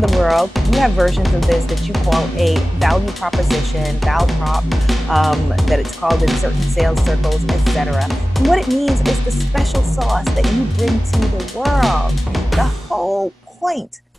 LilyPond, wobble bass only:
\new Staff \with { instrumentName = "Wobble bass" } { \clef bass \time 4/4 \key gis \dorian \tempo 4 = 173 eis,8 r4 fis,,2~ fis,,8 | gis,,2~ gis,,8. eis,4~ eis,16~ | eis,8 r4 fis,,2~ fis,,8 | gis,,2~ gis,,8. eis,4~ eis,16~ |
eis,8 r4 fis,,2~ fis,,8 | gis,,2~ gis,,8. eis,4~ eis,16~ | eis,8 r4 fis,,2~ fis,,8 | gis,,2~ gis,,8. eis,4~ eis,16~ |
eis,8 r4 fis,,4. b,,4 | gis,,8 r2. r8 | }